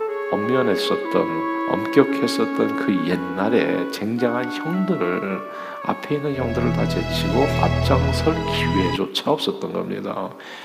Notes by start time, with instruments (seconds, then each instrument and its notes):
0.08 clarinet G#4, oboe C#5, flute section C#6
1.04 clarinet E4, flute section C#6
2.07 clarinet C#4, flute section C#6
3.12 clarinet C#4, oboe B4, flute section C#6
4.19 clarinet D4, oboe F#5, flute section C#6
4.74 oboe E5
5.28 oboe D5
5.81 oboe C#5
6.33 double bass section E1, cello section E2, violin section G#4 E5, viola section C#5
6.83 viola section B4
7.33 viola section C#5
7.85 viola section B4
8.37 viola section G#4, violin section B5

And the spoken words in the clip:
엄연했었던, 엄격했었던 그 옛날에 쟁쟁한 형들을 앞에 있는 형들을 다 제치고 앞장설 기회조차 없었던 겁니다.